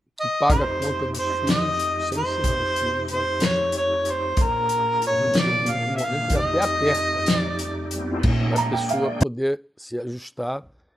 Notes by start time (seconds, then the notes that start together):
0.21 D#5
0.49 F2 A3 D#4 G4 C5, kick, closed hi-hat
0.82 closed hi-hat
1.15 C5, closed hi-hat
1.47 D#5, snare, closed hi-hat
1.79 closed hi-hat
2.12 closed hi-hat
2.17 C5
2.44 kick, closed hi-hat
2.76 closed hi-hat
3.08 closed hi-hat
3.13 C5
3.40 snare, closed hi-hat
3.46 C#5
3.72 closed hi-hat
3.78 C#5
4.05 closed hi-hat
4.11 C5
4.37 A#2 A#3 D4 G#4, kick, closed hi-hat
4.43 A#4
4.69 closed hi-hat
5.02 closed hi-hat
5.07 C#5
5.34 snare, closed hi-hat
5.40 D5
5.66 closed hi-hat
5.71 F5
5.96 E5, closed hi-hat
6.04 F5
6.30 F2 A3 D#4 G4, kick, closed hi-hat
6.37 D#5
6.62 closed hi-hat
6.94 closed hi-hat
7.26 snare, closed hi-hat
7.36 D5
7.59 closed hi-hat
7.91 G3, closed hi-hat
7.97 A3 B3
8.02 C4 D4
8.08 E4 F4
8.13 G4 A4
8.20 B4 C5, crash
8.24 A#2 A3 C#4 D#4 G#4, kick
8.53 A5, closed hi-hat
8.57 A#3 D4 G#4 G5 A#5
8.73 G5
8.89 F5, closed hi-hat
9.06 D5